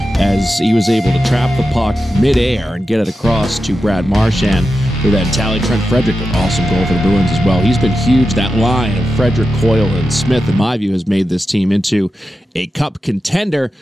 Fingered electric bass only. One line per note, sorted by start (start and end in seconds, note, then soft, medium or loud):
0.00 0.47 D1 medium
1.06 1.56 C2 medium
1.60 2.11 D1 medium
2.15 2.66 D1 medium
3.25 3.42 D1 medium
3.44 4.12 D1 medium
4.15 4.33 A1 medium
4.34 4.52 F1 medium
4.53 4.86 C2 medium
4.89 5.59 D1 medium
5.63 5.96 G#1 medium
5.99 6.32 A1 medium
6.34 10.50 D1 loud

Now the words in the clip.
as he was able to trap the puck midair and get it across to Brad Marchand, who then tallied Trent Frederic, an awesome goal for the Bruins as well. He's been huge. That line of Frederic, Coyle, and Smith, in my view, has made this team into a cup contender.